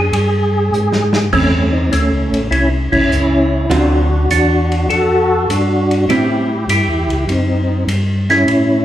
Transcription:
Already playing: F#2 G#4
0.12 G2, ride
0.72 G#2, hi-hat pedal
0.92 snare
1.13 snare
1.32 E2 G3 A3 C4 C#4, kick, crash
1.72 C4 D#4
1.91 D2 A3 C#4, hi-hat pedal, ride
2.10 C#2
2.30 A1, ride
2.50 C2 C#4 E4, ride
2.92 C2 C#4 E4, kick, crash
3.10 C#2, hi-hat pedal
3.69 D2 D3 F#3 C4 D4 F4 F#4, ride
4.30 E2 D4 F#4, hi-hat pedal, ride
4.72 ride
4.89 F2 F#4 A4, ride
5.49 G2 D4 F#4, hi-hat pedal, ride
5.91 ride
6.08 A2 G3 C4 C#4 E4 G4, ride
6.68 G2 E4 G4, hi-hat pedal, ride
6.87 E2
7.08 C#2, ride
7.27 F#2 C4 D#4, ride
7.87 G2, hi-hat pedal, ride
8.30 C#4 E4, snare, ride
8.47 A2, ride

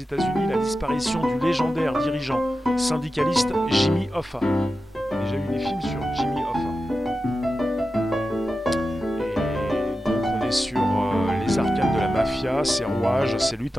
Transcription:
0.18 F#3 F#4 F#5
0.35 G3 G4 G5
0.53 A3 A4 A5
0.88 B3 B4 B5
1.06 A3 A4 A5
1.23 B3 B4 B5
1.41 C4 C5 C6
1.59 B3 B4 B5
1.77 C4 C5 C6
1.95 D4 D5 D6
2.30 C4 C5 C6
2.66 B3 B4 B5
3.18 C4 C5 C6
3.36 B3 B4 B5
3.53 A3 A4 A5
3.71 G2 C4 E4 G4
4.41 G2 C4 E4 G4
4.95 C5
5.11 G2 D5
5.47 B3 D4 G4
5.65 G5
5.83 D2
6.01 F#5
6.18 B3 D4 G4 G5
6.36 A5
6.54 E2 G#5
6.89 B3 D4 B4
7.06 F#5
7.24 B2
7.43 E5
7.59 B3 D4 B4 D5
7.78 E5
7.94 A2 E5
8.12 C#5
8.30 A3 E4 G4
8.48 D5
8.66 E2 C#5
9.01 A3 E4 G4
9.20 B4
9.36 D2 D5
9.55 C5
9.70 C4 D4 F#4 D5
10.06 A2 D5
10.23 F#5
10.41 C4 D4 F#4 D5
10.75 G2 B3 A5
11.11 F#2 A3
11.28 G5
11.46 E2 G3
11.64 F#5
11.82 D2 F#3 G5
11.98 F#5
12.15 C2 E5
12.51 C4 E4 G4
12.68 D5
12.87 G2
13.03 E5
13.21 C4 E4 G4 D5
13.40 E5

